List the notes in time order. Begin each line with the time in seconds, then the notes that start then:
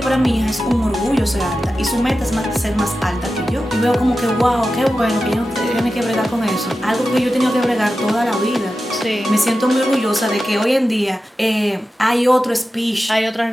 Already playing: D#3 B3 C#4
0.02 B1 B3 C#4 D#4 F#4 D#5 D#6, open hi-hat
0.13 closed hi-hat
0.24 F#1 F#3 G#3 C#4 F#4 G#4 G#5, kick, closed hi-hat
0.36 closed hi-hat
0.48 open hi-hat
0.59 F#1 G#3 C#4 F#4 G#4 G#5 B5, closed hi-hat
0.71 B5, kick, closed hi-hat
0.83 closed hi-hat
0.93 F#1 G#3 C#4 F#4 G#4 G#5, open hi-hat
1.06 closed hi-hat
1.17 F#1 C#4 F#4 A#4 A#5, kick, closed hi-hat
1.29 closed hi-hat
1.40 G#3 C#4 F#4 G#4 C#6, open hi-hat
1.52 F#1 C#4 F#4 G#4 G#5, closed hi-hat
1.63 kick, closed hi-hat
1.74 G#3 C#4 F#4 G#4, closed hi-hat
1.86 F#1 C#4 F#4 A#4 A#5, open hi-hat
1.98 closed hi-hat
2.09 G#1 G#2 G#3 B3 D#4 G#4 G#5, kick, closed hi-hat
2.21 closed hi-hat
2.33 open hi-hat
2.44 G#1 G#2 G#3 B3 D#4 G#4 G#5, closed hi-hat
2.56 kick, closed hi-hat
2.67 closed hi-hat
2.78 G#1 G#2 G#3 B3 D#4 G#4 G#5 C#6, open hi-hat
2.90 closed hi-hat
3.02 G#1 B3 D#4 A#4 A#5 C#6, kick, closed hi-hat
3.13 closed hi-hat
3.24 G#2 G#3 B3 D#4 G#4, open hi-hat
3.36 G#1 B3 D#4 F#4 F#5, closed hi-hat
3.48 kick, closed hi-hat
3.59 G#2 G#3 B3 D#4 G#4, closed hi-hat
3.71 G#2 B3 D#4 A#4 A#5 F#6, open hi-hat
3.83 F#6, closed hi-hat
3.94 E1 E3 G#3 B3 E4 G#4 B4 G#5, kick, closed hi-hat
4.06 closed hi-hat
4.17 D#6, open hi-hat
4.28 E1 G#3 B3 E4 G#4 G#5, closed hi-hat
4.40 kick, closed hi-hat
4.52 closed hi-hat
4.63 E1 G#3 B3 E4 G#4 G#5, open hi-hat
4.75 closed hi-hat
4.86 E1 B3 E4 B4 B5, kick, closed hi-hat
4.98 D#6, closed hi-hat
5.09 G#3 B3 E4 G#4, open hi-hat
5.21 E2 B3 E4 F#4 F#5, closed hi-hat
5.33 kick, closed hi-hat
5.44 G#3 B3 E4 G#4, closed hi-hat
5.56 E2 B3 E4 B4 B5 F#6, open hi-hat
5.67 F#6, closed hi-hat
5.78 B1 B2 D#3 B3 C#4 D#4 F#4 C#5 C#6, kick, snare, closed hi-hat, riser
5.90 closed hi-hat
6.02 open hi-hat
6.13 B1 B2 B3 C#4 D#4 F#4 C#5 C#6, closed hi-hat
6.25 kick, snare, closed hi-hat
6.36 closed hi-hat
6.47 B1 B2 B3 C#4 D#4 F#4 C#5 C#6, open hi-hat
6.59 closed hi-hat
6.70 B1 B2 B3 C#4 D#4 F#4 C#5 C#6, kick, snare, closed hi-hat
6.83 closed hi-hat
6.94 open hi-hat
7.05 B1 B2 B3 C#4 D#4 F#4 C#5 C#6, closed hi-hat
7.17 kick, snare, closed hi-hat
7.29 closed hi-hat
7.40 B1 B2 B3 C#4 D#4 F#4 C#5 C#6, open hi-hat
7.52 closed hi-hat
7.63 F#1 B2 F#3 G#3 B3 C#4 D#4 F#4 C#5 C#6, kick, snare, closed hi-hat
7.75 closed hi-hat
7.86 open hi-hat
7.97 F#1 B2 B3 C#4 D#4 F#4 C#5 C#6, closed hi-hat
8.10 kick, snare, closed hi-hat
8.21 closed hi-hat
8.32 F#1 B2 B3 C#4 D#4 F#4 C#5 C#6, open hi-hat
8.44 closed hi-hat
8.55 F#1 B2 B3 C#4 D#4 F#4 C#5 C#6, kick, snare, closed hi-hat
8.67 closed hi-hat
8.79 open hi-hat
8.90 F#2 B2 B3 C#4 D#4 F#4 C#5 C#6, closed hi-hat
9.02 kick, snare, closed hi-hat
9.13 closed hi-hat
9.24 F#1 B2 B3 C#4 D#4 F#4 C#5 C#6, open hi-hat
9.36 closed hi-hat
9.47 G#1 B2 B3 C#4 D#4 F#4 C#5 C#6, kick, snare, closed hi-hat
9.60 closed hi-hat
9.71 snare, open hi-hat
9.82 G#1 B2 B3 C#4 D#4 F#4 C#5 C#6, closed hi-hat
9.93 G#1 B2 B3 C#4 D#4 F#4 C#5 C#6, kick, snare, closed hi-hat
10.06 closed hi-hat
10.17 snare, open hi-hat
10.28 G#1 B2 B3 C#4 D#4 F#4 C#5 C#6, closed hi-hat
10.40 G#1 B2 B3 C#4 D#4 F#4 C#5 C#6, kick, snare, closed hi-hat
10.52 closed hi-hat